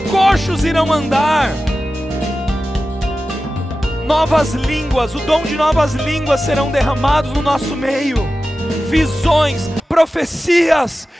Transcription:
Already playing: picked electric bass F1, grand piano G2 G3 A#3 D#4 A#4, clean electric guitar C4
0.05 snare, tambourine
0.20 closed hi-hat
0.32 picked electric bass G1, grand piano D#3 G3 A#3 G4, clean electric guitar D4, kick, closed hi-hat, tambourine
0.47 closed hi-hat, tambourine
0.59 picked electric bass G1, kick, closed hi-hat
0.74 closed hi-hat, tambourine
0.85 grand piano G3 A#3 D#4 F4, closed hi-hat, tambourine
1.01 closed hi-hat, tambourine
1.12 clean electric guitar D#4, snare, tambourine
1.28 tambourine
1.40 picked electric bass A#1, open hi-hat, tambourine
1.56 closed hi-hat
1.67 picked electric bass C2, grand piano C3 G3 C4 D#4 A#4, clean electric guitar D#4, kick, closed hi-hat, tambourine
1.94 closed hi-hat, tambourine
2.09 picked electric bass C2, grand piano G3 C4 D#4 F4, snare, closed hi-hat, tambourine
2.21 clean electric guitar F4, snare, tambourine
2.37 closed hi-hat
2.47 picked electric bass C2, grand piano G3 C4 D#4 F4, clean electric guitar G4, kick, closed hi-hat, tambourine
2.63 closed hi-hat, tambourine
2.75 picked electric bass C2, kick, closed hi-hat
2.90 tambourine
3.01 grand piano G3 C4 D#4 G4, clean electric guitar F4, kick, closed hi-hat, tambourine
3.17 closed hi-hat, tambourine
3.28 clean electric guitar G4, snare, tambourine
3.44 high tom
3.56 mid tom, tambourine
3.71 floor tom
3.83 picked electric bass A#1, grand piano A#2 G#3 D4 F4 A#4, clean electric guitar A#4, kick, closed hi-hat, tambourine
4.10 clean electric guitar C5, closed hi-hat, tambourine
4.25 picked electric bass G#1, grand piano G#3 D4 F4 A#4, snare, closed hi-hat, tambourine
4.37 snare, tambourine
4.63 picked electric bass A#1, grand piano G#3 D4 F4 C5, clean electric guitar A#4, kick, closed hi-hat, tambourine
4.79 closed hi-hat
4.91 picked electric bass A#1, kick, closed hi-hat
5.06 tambourine
5.17 grand piano G#3 D4 F4 G4, clean electric guitar G#4, closed hi-hat, tambourine
5.34 closed hi-hat, tambourine
5.44 clean electric guitar C5, snare, tambourine
5.61 closed hi-hat, tambourine
5.72 picked electric bass G#1, grand piano G#2 G#3 C4 D#4 C5, kick, open hi-hat, tambourine
5.87 closed hi-hat
5.99 picked electric bass G#1, clean electric guitar D#5, closed hi-hat, tambourine
6.26 clean electric guitar F5, closed hi-hat, tambourine
6.41 picked electric bass G#1, grand piano G#3 C4 D#4 G#4, snare, closed hi-hat, tambourine
6.54 snare, tambourine
6.69 closed hi-hat
6.80 picked electric bass G#1, grand piano G#3 C4 D#4 B4, clean electric guitar D#5, kick, closed hi-hat, tambourine
6.87 grand piano C5
6.96 closed hi-hat
7.08 picked electric bass G#1, kick, closed hi-hat
7.23 tambourine
7.35 grand piano G#3 C4 D#4 C5, clean electric guitar D#4, kick, closed hi-hat, tambourine
7.50 closed hi-hat
7.61 snare, tambourine
7.78 closed hi-hat
7.89 open hi-hat, tambourine
8.05 closed hi-hat
8.16 picked electric bass G1, grand piano G2 G3 A#3 D#4 A#4, clean electric guitar G4, kick, closed hi-hat, tambourine
8.43 clean electric guitar A#4, closed hi-hat, tambourine
8.58 picked electric bass F1, grand piano G3 A#3 D#4 A#4, closed hi-hat, tambourine
8.70 snare, tambourine
8.96 picked electric bass G1, grand piano G3 A#3 D#4 A#4, clean electric guitar C5, kick, closed hi-hat, tambourine
9.12 closed hi-hat, tambourine
9.24 picked electric bass G1, clean electric guitar A#4, kick, closed hi-hat
9.39 tambourine
9.50 grand piano F#3 A#3 D#4 F4, closed hi-hat, tambourine
9.57 grand piano G3
9.66 closed hi-hat, tambourine
9.76 snare, tambourine

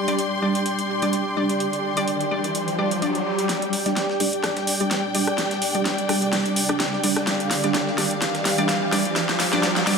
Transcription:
Already playing: string section G3 D4 D5 C6, ambient pad G4 D5 G5, riser
0.08 synth stab G3 D4 D5, closed hi-hat
0.19 closed hi-hat
0.42 synth stab G3 D4 D5
0.55 closed hi-hat
0.66 closed hi-hat
0.79 closed hi-hat
1.02 synth stab G3 D4 D5, closed hi-hat
1.13 closed hi-hat
1.37 synth stab G3 D4 D5
1.50 closed hi-hat
1.60 closed hi-hat
1.73 closed hi-hat
1.97 synth stab G3 D4 D5, closed hi-hat
2.08 closed hi-hat
2.21 closed hi-hat
2.31 synth stab G3 D4 D5
2.44 closed hi-hat
2.55 closed hi-hat
2.68 closed hi-hat
2.78 synth stab G3 D4 D5
2.91 closed hi-hat
3.02 synth stab G3 D4 D5, closed hi-hat
3.15 closed hi-hat
3.39 closed hi-hat
3.49 string section G3 D4 D5 G5, snare, closed hi-hat, riser
3.62 closed hi-hat
3.73 closed hi-hat, open hi-hat
3.86 synth stab G3 D4 D5, snare, closed hi-hat
3.97 snare, closed hi-hat
4.10 snare
4.20 synth stab G3 D4 D5, closed hi-hat, open hi-hat
4.33 closed hi-hat
4.44 cross-stick, snare, closed hi-hat
4.57 snare, closed hi-hat
4.67 closed hi-hat, open hi-hat
4.80 synth stab G3 D4 D5, closed hi-hat
4.91 snare, closed hi-hat
5.15 synth stab G3 D4 D5, closed hi-hat, open hi-hat
5.27 cross-stick, closed hi-hat
5.38 snare, closed hi-hat
5.51 snare, closed hi-hat
5.62 closed hi-hat, open hi-hat
5.75 synth stab G3 D4 D5, closed hi-hat
5.85 snare, closed hi-hat
5.98 closed hi-hat
6.09 synth stab G3 D4 D5, cross-stick, closed hi-hat, open hi-hat
6.22 closed hi-hat
6.33 snare, closed hi-hat, open hi-hat
6.46 closed hi-hat
6.56 closed hi-hat, open hi-hat
6.69 synth stab G3 D4 D5, cross-stick, closed hi-hat
6.80 snare, closed hi-hat
6.93 snare
7.04 synth stab G3 D4 D5, closed hi-hat, open hi-hat
7.16 cross-stick, snare, closed hi-hat
7.27 string section F5, snare, closed hi-hat
7.40 closed hi-hat
7.51 snare, closed hi-hat, open hi-hat
7.64 synth stab G3 D4 D5, snare, closed hi-hat
7.74 snare, closed hi-hat
7.87 snare
7.98 synth stab G3 D4 D5, snare, closed hi-hat, open hi-hat
8.11 closed hi-hat
8.22 snare, closed hi-hat
8.35 snare, closed hi-hat
8.45 snare, closed hi-hat, open hi-hat
8.58 synth stab G3 D4 D5, closed hi-hat
8.69 snare, closed hi-hat
8.92 synth stab G3 D4 D5, snare, closed hi-hat, open hi-hat
9.05 closed hi-hat
9.16 snare, closed hi-hat
9.29 snare, closed hi-hat
9.40 snare, closed hi-hat, open hi-hat
9.53 synth stab G3 D4 D5, snare, closed hi-hat
9.63 snare, closed hi-hat
9.76 snare, closed hi-hat
9.87 synth stab G3 D4 D5, snare, closed hi-hat, open hi-hat
9.93 snare, closed hi-hat

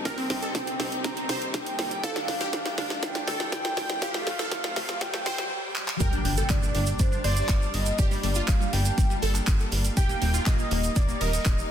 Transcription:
Already playing: string section C3 G3 A#3 D#4, synth texture G4 G5, riser
0.05 analog synth bass C2, string section C4, synth pluck A#4, soft synth lead G5, kick, snare, closed hi-hat
0.18 synth pluck C4, open hi-hat
0.30 analog synth bass C2, synth pluck C4, snare, open hi-hat
0.42 synth pluck A4, closed hi-hat
0.55 analog synth bass C2, synth pluck C4, kick, snare, closed hi-hat
0.67 synth pluck C4, closed hi-hat
0.80 analog synth bass C2, synth pluck C4, snare, open hi-hat
0.92 closed hi-hat
1.04 analog synth bass C2, synth pluck C4, soft synth lead A#5, kick, snare, closed hi-hat
1.17 synth pluck C4, closed hi-hat
1.29 analog synth bass C2, synth pluck C5, snare, open hi-hat
1.42 closed hi-hat
1.54 analog synth bass C2, soft synth lead G5, kick, snare, closed hi-hat
1.66 closed hi-hat
1.79 analog synth bass C2, snare, open hi-hat
1.91 closed hi-hat
2.03 analog synth bass D2, string section A3 D4, synth pluck A4, soft synth lead F5, kick, snare, closed hi-hat
2.16 synth pluck D4, snare, closed hi-hat
2.28 analog synth bass D2, synth pluck D4, snare, open hi-hat
2.41 synth pluck G4, snare, closed hi-hat
2.53 analog synth bass D2, synth pluck D4, kick, snare, closed hi-hat
2.65 synth pluck D4, snare, closed hi-hat
2.78 analog synth bass D2, synth pluck D4, snare, open hi-hat
2.90 snare, closed hi-hat
3.03 analog synth bass D2, synth pluck D4, soft synth lead G5, kick, snare, closed hi-hat
3.15 synth pluck D4, snare, closed hi-hat
3.27 analog synth bass D2, synth pluck A4, snare, open hi-hat
3.40 snare, closed hi-hat
3.52 analog synth bass D2, soft synth lead G5, kick, snare, closed hi-hat
3.65 snare, closed hi-hat
3.77 analog synth bass D2, snare, open hi-hat
3.90 snare, closed hi-hat
4.02 analog synth bass D2, string section C4, synth pluck G4, soft synth lead F5, kick, snare, closed hi-hat
4.14 synth pluck A3, snare, open hi-hat
4.27 analog synth bass D2, synth pluck A3, snare, open hi-hat
4.39 synth pluck A4, snare, closed hi-hat
4.51 analog synth bass D2, synth pluck A3, kick, snare, closed hi-hat
4.64 synth pluck A3, snare, closed hi-hat
4.76 analog synth bass D2, synth pluck A3, snare, open hi-hat
4.89 snare, closed hi-hat
5.01 analog synth bass D2, synth pluck A3, soft synth lead G5, kick, snare, closed hi-hat
5.14 synth pluck A3, snare, closed hi-hat
5.26 analog synth bass D2, synth pluck C5, snare, open hi-hat
5.38 snare, closed hi-hat
5.76 clap
5.88 clap
6.00 analog synth bass G1, string section G3 A#3 D4, synth texture F4 F5, synth pluck A#4, soft synth lead G5, kick, closed hi-hat, impact, shaker
6.13 synth pluck D4, closed hi-hat, shaker
6.25 analog synth bass G1, synth pluck D4, closed hi-hat, open hi-hat
6.37 synth pluck A4, snare, closed hi-hat, shaker
6.50 analog synth bass G1, synth pluck D4, soft synth lead D5, kick, snare, clap, closed hi-hat, shaker
6.62 synth pluck D4, shaker
6.75 analog synth bass G1, synth pluck D4, closed hi-hat, open hi-hat
6.86 closed hi-hat, shaker
6.99 analog synth bass G1, synth pluck D4, soft synth lead C5, kick, closed hi-hat, shaker
7.12 synth pluck D4, shaker
7.24 analog synth bass G1, synth pluck C5, soft synth lead D5, open hi-hat
7.37 closed hi-hat, shaker
7.49 analog synth bass G1, kick, snare, clap, closed hi-hat, shaker
7.62 shaker
7.74 analog synth bass G1, soft synth lead D#5, closed hi-hat, open hi-hat
7.86 closed hi-hat, shaker
7.98 analog synth bass G1, synth pluck G4, soft synth lead D5, kick, closed hi-hat, shaker
8.11 synth pluck G3, snare, open hi-hat, shaker
8.23 analog synth bass G1, synth pluck G3, closed hi-hat, open hi-hat
8.35 synth pluck F4, closed hi-hat, shaker
8.48 analog synth bass G1, synth pluck G3, soft synth lead F5, kick, snare, clap, closed hi-hat, shaker
8.61 synth pluck G3, shaker
8.73 analog synth bass G1, synth pluck G3, soft synth lead G5, closed hi-hat, open hi-hat
8.85 closed hi-hat, shaker
8.98 analog synth bass G1, synth pluck G3, kick, closed hi-hat, shaker
9.10 synth pluck G3, shaker
9.22 analog synth bass G1, synth pluck A4, closed hi-hat, open hi-hat
9.35 snare, clap, closed hi-hat, shaker
9.47 analog synth bass G1, kick, snare, clap, closed hi-hat, shaker
9.60 closed hi-hat, shaker
9.72 analog synth bass G1, snare, closed hi-hat, open hi-hat
9.84 closed hi-hat, shaker
9.97 analog synth bass D#1, string section G3 D#4, synth pluck G4, soft synth lead G5, kick, closed hi-hat, shaker
10.09 synth pluck A#3, closed hi-hat, shaker
10.22 analog synth bass D#1, synth pluck A#3, closed hi-hat, open hi-hat
10.34 synth pluck F4, snare, closed hi-hat, shaker
10.46 analog synth bass D#1, synth pluck A#3, soft synth lead D#5, kick, snare, clap, closed hi-hat, shaker
10.59 synth pluck A#3, shaker
10.71 analog synth bass D#1, synth pluck A#3, closed hi-hat, open hi-hat
10.84 closed hi-hat, shaker
10.96 analog synth bass D#1, synth pluck A#3, soft synth lead D5, kick, closed hi-hat, shaker
11.08 synth pluck A#3, shaker
11.21 analog synth bass D#1, synth pluck A#4, soft synth lead D#5, open hi-hat
11.33 closed hi-hat, shaker
11.45 analog synth bass D#1, kick, snare, clap, closed hi-hat, shaker
11.59 shaker

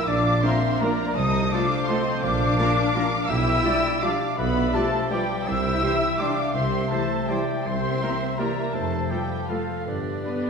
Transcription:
Already playing: harp F3 F4 A#4 D5 F5 A#5
0.00 harp D4
0.07 tuba A#1, double bass section A#1, harp A#2, cello section D4, oboe D5, clarinet D5, violin section F5 D6, flute D6
0.16 harp F3
0.26 harp D4
0.35 harp F4
0.43 french horn section F3 D4, viola section A#3 D4, cello section C4, trumpet section A#4, harp A#4, oboe C5, violin section E5 C6, clarinet F5, flute C6
0.54 harp D5
0.73 harp A#5
0.80 french horn section F3 D4, cello section A#3, viola section A#3 D4, oboe A#4, trumpet section A#4, violin section D5 A#5, harp F5, flute A#5
0.99 harp A#4
1.07 harp D4
1.15 tuba C2, double bass section C2, harp C3, cello section D#4, clarinet C5, oboe D#5, violin section A5 D#6, flute D#6
1.24 harp A3
1.33 harp C4
1.43 harp F4
1.51 french horn section F3 F4, viola section A3 F4, cello section D4, trumpet section A4, harp A4, oboe D5, violin section F5 D6, flute D6
1.62 harp C5
1.71 harp F5
1.79 harp A5
1.87 french horn section F3 F4, viola section A3 F4, cello section C4, trumpet section A4, oboe C5, violin section D#5 C6, harp F5, flute C6
2.06 harp A4
2.15 harp C4
2.22 double bass section A#1, tuba A#1, harp A#2, cello section D4, oboe D5, violin section F5 D6, flute D6
2.32 harp F3
2.58 french horn section F3 F4, viola section A#3 F4, trumpet section A#4, harp A#4, clarinet D5
2.77 harp F5
2.94 french horn section F3 F4, viola section A#3 F4, trumpet section A#4, clarinet F5
3.04 harp D5
3.12 harp A#4
3.21 harp D4
3.28 tuba B1, double bass section B1, harp B2, cello section E4, oboe E5, clarinet E5, violin section G5 E6, flute E6
3.38 harp B3
3.46 harp D4
3.64 french horn section F3 G4, viola section G3 F4, harp G4, trumpet section D5, clarinet D5
3.93 harp G5
4.01 french horn section F3 G4, viola section G3 F4, cello section D4, oboe D5, trumpet section D5, harp F5, clarinet F5, violin section F5 D6, flute D6
4.21 harp G4
4.29 harp D4
4.37 double bass section B1, tuba B1, harp B2, cello section B3, oboe B4, violin section D5 B5, clarinet E5, flute B5
4.55 harp D4
4.64 harp F4
4.73 french horn section F3 G4, viola section G3 F4, cello section A3, oboe A4, violin section C5 A5, trumpet section D5, flute A5
4.92 harp F5
5.09 french horn section F3 G4, cello section G3, viola section G3 F4, oboe G4, violin section B4 G5, clarinet D5, trumpet section D5, harp F5, flute G5
5.29 harp G4
5.39 harp D4
5.46 tuba C2, double bass section C2, harp C3, cello section E4, clarinet C5, oboe E5, violin section G5 E6, flute E6
5.56 harp G3
5.65 harp C4
5.73 harp E4
5.82 french horn section E3 G4, viola section G3 E4, harp G4, trumpet section C5, clarinet E5
6.02 harp E5
6.11 harp G5
6.18 french horn section E3 G4, viola section G3 E4, cello section D4, trumpet section C5, oboe D5, harp E5, violin section F5 D6, clarinet G5, flute D6
6.37 harp G4
6.46 harp C4
6.54 tuba C2, double bass section C2, harp C3, cello section C4, oboe C5, clarinet E5, violin section E5 C6, flute C6
6.63 harp G3
6.72 harp C4
6.82 harp E4
6.90 french horn section E3 G4, viola section G3 E4, cello section A3, harp G4, oboe A4, trumpet section C5, violin section C5 A5, flute A5
7.10 harp E5
7.19 harp G5
7.28 french horn section E3 G4, cello section G3, viola section G3 E4, oboe G4, violin section C5 G5, trumpet section C5, clarinet D5, harp E5, flute G5
7.47 harp G4
7.57 harp C4
7.65 tuba C2, double bass section C2, harp C3, cello section C4, oboe C5, clarinet C5, violin section E5 C6, flute C6
7.74 harp G3
7.83 harp A#3
7.92 harp E4
8.01 french horn section E3 G4, viola section A#3 E4, harp G4, trumpet section A#4, clarinet E5
8.20 harp E5
8.29 harp G5
8.37 french horn section E3 G4, cello section A#3, viola section A#3 E4, trumpet section A#4, oboe A#4, clarinet D5, harp E5, violin section E5 A#5, flute A#5
8.47 harp A#4
8.56 harp G4
8.64 harp A#3
8.72 tuba F1, harp F2, double bass section F2, cello section A3, oboe A4, violin section C5 A5, clarinet C5, flute A5
8.82 harp C3
8.91 harp A3
9.00 harp F4
9.09 french horn section F3 F4, cello section G3, viola section A3 F4, oboe G4, harp A4, trumpet section A4, violin section B4 G5, flute G5
9.19 harp F4
9.29 harp F5
9.39 harp A5
9.48 french horn section F3 F4, cello section F3, viola section A3 F4, oboe F4, violin section A4 F5, clarinet A4, trumpet section A4, harp F5, flute F5
9.58 harp A4
9.68 harp F4
9.78 harp A3
9.86 tuba G1, harp G2, double bass section G2, cello section D3, oboe D4, violin section G4 D5, clarinet B4, flute D5
9.95 harp D3
10.06 harp B3
10.15 harp D4
10.25 french horn section D3 G4, viola section B3, harp G4, trumpet section B4
10.36 harp B4

